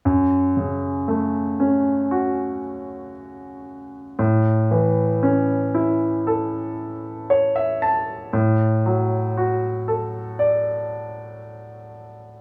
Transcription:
\new Staff \with { instrumentName = "Grand piano" } { \time 4/4 \key fis \minor \tempo 4 = 58 << { r1 | r2. cis''16 e''16 a''8 | r1 | } \\ { fis,8 cis8 a8 cis'8 fis'2 | a,8 e8 cis'8 e'8 a'2 | a,8 fis8 fis'8 a'8 d''2 | } >> }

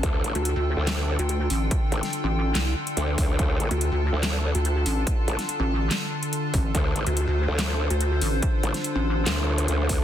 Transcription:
<<
  \new Staff \with { instrumentName = "Ambient pad" } { \time 4/4 \key d \minor \tempo 4 = 143 << { g''1~ | g''1 | a''1~ | a''1 |
c''1~ | c''1 | } \\ { <d d' f' a'>1~ | <d d' f' a'>1~ | <d d' f' a'>1~ | <d d' f' a'>1~ |
<d d' f' a'>1~ | <d d' f' a'>1 | } >> }
  \new Staff \with { instrumentName = "Wobble bass" } { \clef bass \time 4/4 \key d \minor d,8 a,,16 r4 d,4 r4 r16 | r8 a,,16 r2 r16 d,8 d,8 | d,8 a,,16 r4 d,4 r4 r16 | r8 a,,16 r2. r16 |
d,8 a,,16 r4 d,4 r4 r16 | r8 a,,16 r4 r16 d,4 d,4 | }
  \new Staff \with { instrumentName = "Wobble bass" } { \clef bass \time 4/4 \key d \minor r8. d,8 d,8 r4 d,8. a,,8 | r4 r16 a,,8. c,8 r4. | r8. d,8 d,8 r4 d,8. a,,8 | r4 r16 a,,8. r4. a,,8 |
r8. d,8 d,8 r4 d,8. a,,8 | r4 r16 a,,8. r2 | }
  \new DrumStaff \with { instrumentName = "Drums" } \drummode { \time 4/4 <hh bd>8 hh16 hh16 hh4 <hc hh sn>8. hh16 hh8 hho8 | <hh bd>8 hh16 <hh sn>16 hh4 <hc hh sn>8. hh16 hh8 <hho bd>8 | <hh bd>8 hh16 hh16 hh4 <hc hh sn>8. hh16 hh8 hho8 | <hh bd>8 hh16 <hh sn>16 hh4 <hc hh sn>8. hh16 hh8 <hho bd>8 |
<hh bd>8 hh16 hh16 hh4 <hc hh sn>8. hh16 hh8 hho8 | <hh bd>8 hh16 <hh sn>16 hh4 <hc hh sn>8. hh16 hh8 <hho bd>8 | }
>>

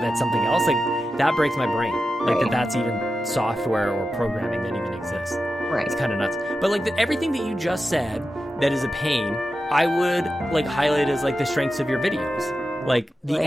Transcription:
<<
  \new Staff \with { instrumentName = "Flute" } { \time 3/4 \key bes \major \tempo 4 = 69 bes''4. c'''8 \tuplet 3/2 { bes''8 c'''8 d'''8 } | f''4~ \tuplet 3/2 { f''8. g''16 f''8 ees''8 d''8 c''8 } | d''2~ d''8 r8 | r4 d''4 g''4 |
\tuplet 3/2 { f''8 a''8 g''8 f''8 ees''8 d''8 } c''4 | }
  \new Staff \with { instrumentName = "Grand piano" } { \time 3/4 \key bes \major \tuplet 3/2 { bes,8 <d' f' bes'>8 <d' f' bes'>8 <d' f' bes'>8 <d' f' bes'>8 <d' f' bes'>8 <d' f' bes'>8 <d' f' bes'>8 <d' f' bes'>8 } | \tuplet 3/2 { a,8 <ees' f' c''>8 <ees' f' c''>8 <ees' f' c''>8 <ees' f' c''>8 <ees' f' c''>8 bes,8 <d' f' bes'>8 <d' f' bes'>8 } | \tuplet 3/2 { f,8 <d' f' bes'>8 <d' f' bes'>8 <d' f' bes'>8 <d' f' bes'>8 <d' f' bes'>8 f,8 <c' f' a'>8 <c' f' a'>8 } | bes,,16 f,16 d'16 f'16 bes'16 d''16 bes'16 f'16 bes'16 d''16 f'16 f,16 |
c,16 c16 ees'16 f'16 a'16 f'16 ees'16 c16 ees'16 f'16 ees'16 c16 | }
>>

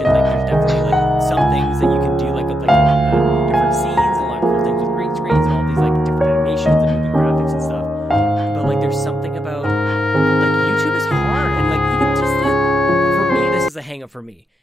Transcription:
<<
  \new Staff \with { instrumentName = "Oboe" } { \time 6/8 \key des \major \tempo 4. = 45 r2. | r2. | r2. | r4. bes'4. |
aes'4~ aes'16 c''16 des''4 c''8 | }
  \new Staff \with { instrumentName = "Grand piano" } { \time 6/8 \key des \major ees''4 ges''8 aes''4. | f''4 aes''8 bes''4. | bes'4 des''8 ees''4. | f''2~ f''8 r8 |
r2. | }
  \new Staff \with { instrumentName = "Grand piano" } { \time 6/8 \key des \major c,8 <ees ees' aes'>4 des,8 <f des' aes'>4 | d,8 <f bes aes'>4. <f bes aes'>4 | ees,8 <ees bes ges'>4 ees,8 <ees des' g'>4 | aes,8 <des des' aes'>4 aes,8 <ees c' aes'>4 |
des,8 aes,8 <des' aes'>8 <des' aes'>8 f8 <des' aes'>8 | }
>>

